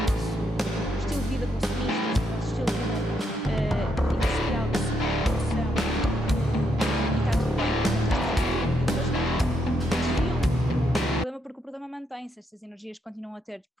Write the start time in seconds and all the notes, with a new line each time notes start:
Already playing: A1
0.08 kick, closed hi-hat
0.59 snare, closed hi-hat
0.86 F#1
1.12 closed hi-hat
1.63 snare, closed hi-hat
1.89 A2 E3 A3
2.15 A1, kick, closed hi-hat
2.67 snare, closed hi-hat
2.94 snare
3.19 snare
3.45 F#1, high tom
3.58 high tom
3.70 E1, mid tom
3.97 D1, floor tom
4.10 floor tom
4.21 D1 D2 A2 D3, kick, closed hi-hat
4.48 D2 A2
4.73 D2 A2, snare, closed hi-hat
5.00 D2 A2 D3
5.25 D1 D2 A2, kick, closed hi-hat
5.51 D2 A2
5.76 D2 A2 D3, snare, closed hi-hat
5.92 snare
6.03 D1 D2 A2, kick
6.28 C#2 D2 A2, kick, closed hi-hat
6.54 D2 A2
6.79 D2 A2 D3, snare, closed hi-hat
7.07 D2 A2
7.32 D1 D2 A2, kick, closed hi-hat
7.58 D2 A2 D3
7.84 D2 A2, snare, closed hi-hat
8.11 E1 E2 B2 E3, kick
8.36 E1 E2 B2 E3, kick, closed hi-hat
8.63 E2 B2
8.88 E2 B2, snare, closed hi-hat
9.14 E2 B2 E3
9.40 E1 E2 B2, kick, closed hi-hat
9.67 E2 B2
9.79 snare
9.91 E2 B2 E3, snare, closed hi-hat
10.18 E1 E2 B2, kick
10.43 C#2 E2 B2, kick, closed hi-hat
10.70 E2 B2
10.95 E2 B2 E3, snare, closed hi-hat